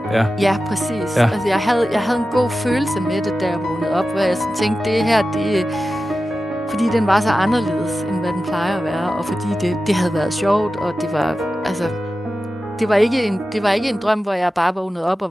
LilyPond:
<<
  \new Staff \with { instrumentName = "Grand piano" } { \time 3/4 \key gis \minor \tempo 4 = 78 << { fis''16 dis''16 fis''16 ais''16 dis''16 ais'16 fis''16 ais''16 dis''16 cis''16 dis''16 ais''16 | ais''16 dis''16 ais''16 b''16 dis''16 b'16 ais''16 b''16 dis''16 cis''16 dis''16 b''16 | gis''16 dis''16 gis''16 cis'''16 dis''16 cis''16 gis''16 cis'''16 dis''16 cis''16 dis''16 cis'''16 | ais''16 dis''16 ais''16 b''16 dis''16 b'16 ais''16 b''16 dis''16 cis''16 dis''16 b''16 |
ais''16 dis''16 ais''16 b''16 dis''16 b'16 ais''16 b''16 dis''16 cis''16 dis''16 b''16 | r2. | } \\ { r2. | r2. | r2. | r2. |
r2 r8 ais'8 | b'2. | } >> }
  \new Staff \with { instrumentName = "Grand piano" } { \time 3/4 \key gis \minor gis,8 dis8 dis'4 dis'8 ais8 | gis,8 dis8 dis'4 dis'8 b8 | gis,8 dis8 dis'4 dis'8 cis'8 | gis,8 dis8 dis'4 dis'8 b8 |
gis,8 dis8 dis'4 dis'8 b8 | gis,8 ais8 gis'8 ais8 dis'8 ais8 | }
>>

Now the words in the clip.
Ja, Ja, præcis. Ja. Altså, jeg, havde, jeg havde en god følelse med det, da jeg vågnede op, hvor jeg sådan tænkte, det her, det fordi den var så anderledes, end hvad den plejer at være, og fordi det, det havde været sjovt, og det var, altså, det var, ikke en, det var ikke en drøm, hvor jeg bare vågnede op og